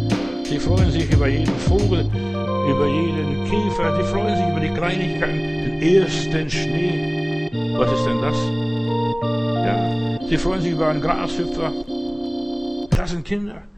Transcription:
0.00 1.03 C4 medium
0.00 1.03 D4 medium
0.00 1.04 F4 loud
0.10 snare loud
0.10 closed hi-hat medium
0.45 closed hi-hat medium
0.66 1.13 G1 medium
0.77 kick medium
0.77 closed hi-hat medium
1.00 closed hi-hat medium
1.09 1.44 A1 medium
1.09 2.06 C4 loud
1.09 2.06 D4 medium
1.09 2.07 F4 loud
1.09 kick medium
1.09 closed hi-hat medium
1.45 snare loud
1.45 closed hi-hat medium
1.67 kick loud
1.79 2.11 G#1 medium
1.79 closed hi-hat medium
2.12 2.44 G2 medium
2.12 2.45 G3 medium
2.12 2.45 F4 medium
2.12 2.46 A#4 loud
2.34 2.46 D5 medium
2.34 2.46 D6 medium
2.45 3.72 G2 loud
2.45 3.73 G3 medium
2.45 3.73 F4 medium
2.45 3.74 A#4 loud
2.45 2.98 C5 medium
2.45 2.99 C6 medium
3.49 3.79 A#4 medium
3.49 3.80 A#5 medium
3.81 4.76 G2 medium
3.81 4.77 G3 medium
3.81 4.77 F4 medium
3.81 4.78 A#4 loud
3.81 4.13 D5 medium
3.81 4.14 D6 medium
4.16 4.46 F4 medium
4.16 4.46 F5 medium
4.82 5.12 D#3 loud
4.82 5.13 D4 medium
4.82 5.14 F4 medium
4.82 5.15 G4 loud
5.14 6.42 D#3 loud
5.14 6.42 D4 medium
5.14 6.43 F4 medium
5.14 6.43 G4 loud
6.52 7.47 D#3 medium
6.52 7.47 D4 medium
6.52 7.48 F4 medium
6.52 7.48 G4 loud
7.52 7.83 A#2 loud
7.52 7.84 A#3 medium
7.52 7.85 D4 medium
7.52 7.85 A4 loud
7.74 7.86 D5 medium
7.74 7.86 D6 medium
7.84 9.12 A#2 loud
7.84 9.12 A#3 medium
7.84 9.13 D4 medium
7.84 9.13 A4 loud
7.84 8.38 C5 medium
7.84 8.38 C6 medium
8.88 9.18 A#4 medium
8.88 9.19 A#5 medium
9.22 10.16 A#2 loud
9.22 10.17 A#3 medium
9.22 10.17 D4 medium
9.22 10.18 A4 loud
9.22 9.52 D5 medium
9.22 9.52 D6 medium
9.56 9.86 F4 medium
9.56 9.86 F5 medium
10.20 10.52 C4 medium
10.20 10.54 D4 medium
10.20 10.55 F4 loud
10.53 11.81 C4 medium
10.53 11.82 D4 medium
10.53 11.83 F4 loud
11.88 12.84 C4 loud
11.88 12.85 D4 medium
11.88 12.85 F4 loud
12.91 12.95 G2 medium
12.91 12.95 G3 medium
12.91 kick loud
12.91 closed hi-hat medium

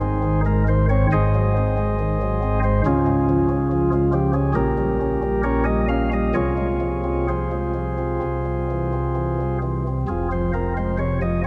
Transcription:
0.00 1.06 G#1 medium
0.00 1.06 G#2 medium
0.00 0.20 C4 medium
0.00 0.41 D#4 medium
0.00 0.41 G#4 medium
0.00 0.41 C5 loud
0.23 0.42 D#3 medium
0.45 0.64 G#3 medium
0.45 0.64 A#4 loud
0.68 0.87 D#3 medium
0.68 0.86 C5 loud
0.89 1.07 C4 medium
0.89 1.07 C#5 loud
1.12 2.82 G#1 medium
1.12 2.82 G#2 medium
1.12 2.60 G#4 medium
1.12 2.60 C5 medium
1.12 2.60 D#5 loud
1.35 1.53 F#3 medium
1.57 1.75 C4 medium
1.77 1.96 G#3 medium
2.00 2.18 D#3 medium
2.22 2.40 F#3 medium
2.43 2.61 C4 medium
2.63 2.81 G#3 medium
2.63 2.82 C5 loud
2.85 4.53 C#2 medium
2.85 4.53 C#3 medium
2.85 3.47 C#4 loud
2.85 3.90 F4 loud
2.85 3.90 G#4 loud
3.06 3.26 G#3 medium
3.29 3.48 F3 medium
3.49 3.68 C#4 medium
3.72 3.90 F3 medium
3.93 4.11 G#3 medium
3.93 4.11 F4 medium
4.13 4.32 F3 medium
4.13 4.31 G4 loud
4.33 4.52 C#4 medium
4.33 4.52 G#4 loud
4.55 6.33 A#1 medium
4.55 6.33 A#2 medium
4.55 4.99 C#4 medium
4.55 5.42 G4 medium
4.55 5.41 A#4 loud
4.78 4.98 G3 medium
5.01 5.20 C#4 medium
5.23 5.43 G3 medium
5.43 5.64 C#4 medium
5.43 5.63 G4 medium
5.43 5.63 A#4 medium
5.43 5.64 C#5 loud
5.65 5.86 G3 medium
5.65 5.86 D#5 loud
5.89 6.10 C#4 medium
5.89 6.09 F5 loud
6.12 6.33 G3 medium
6.12 6.33 D#5 loud
6.34 8.20 C2 medium
6.34 8.19 C3 medium
6.34 7.27 F4 medium
6.34 7.27 G#4 medium
6.34 7.27 C#5 loud
6.57 6.80 G#3 medium
6.81 7.03 F3 medium
7.04 7.27 C4 soft
7.29 7.51 F3 soft
7.29 9.58 F4 medium
7.29 9.58 G#4 medium
7.29 9.58 C5 medium
7.51 7.74 G#3 soft
7.74 7.97 F3 soft
7.98 8.19 C4 soft
8.22 10.04 C2 medium
8.22 10.05 C3 medium
8.46 8.67 G3 soft
8.71 8.92 E3 soft
8.93 9.14 C4 soft
9.16 9.37 E3 soft
9.41 9.61 G3 soft
9.63 9.84 E3 soft
9.87 10.07 C4 soft
10.08 11.47 F1 medium
10.08 11.47 F2 medium
10.08 10.29 C4 medium
10.08 10.29 F4 medium
10.08 10.28 G#4 medium
10.32 10.53 F3 medium
10.32 10.52 C5 medium
10.54 10.75 C4 medium
10.54 10.74 A#4 loud
10.77 10.98 G#3 medium
10.77 10.97 C5 medium
10.98 11.19 C3 medium
10.98 11.19 C#5 loud
11.22 11.42 F3 medium
11.22 11.41 D#5 medium

